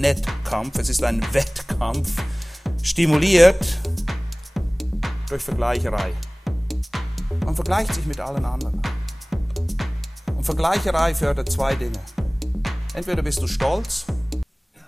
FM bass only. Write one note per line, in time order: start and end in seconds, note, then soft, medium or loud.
0.04 0.15 E2 loud
0.17 0.26 E1 medium
0.75 0.96 E1 medium
0.99 1.10 B1 medium
1.12 1.21 E1 medium
1.71 1.81 E1 loud
1.94 2.05 E2 medium
2.07 2.16 E1 medium
3.37 3.58 G1 medium
3.61 3.72 E1 loud
3.85 3.96 E2 loud
3.98 4.07 E1 medium
4.56 4.77 E1 medium
4.80 4.91 B1 medium
4.93 5.02 E1 medium
5.51 5.62 E1 medium
5.75 5.86 E2 loud
5.88 5.97 E1 medium
6.70 6.81 B1 medium
7.18 7.29 D1 medium
7.31 7.40 E2 medium
7.42 7.53 E1 loud
7.66 7.77 E2 loud
7.79 7.88 E1 medium
8.37 8.57 E1 medium
8.61 8.72 B1 medium
8.74 8.83 E1 medium
9.32 9.43 E1 loud
9.56 9.67 E2 loud
9.69 9.78 E1 medium
10.51 10.62 B1 medium
10.99 11.13 G1 medium
11.12 11.21 B1 medium
11.23 11.34 E1 loud
11.47 11.57 E2 medium
11.59 11.69 E1 medium
12.18 12.38 E1 medium
12.42 12.53 B1 medium
12.55 12.64 E1 medium
13.13 13.24 E1 loud
13.37 13.48 E2 loud
13.50 13.59 E1 medium
14.32 14.43 B1 medium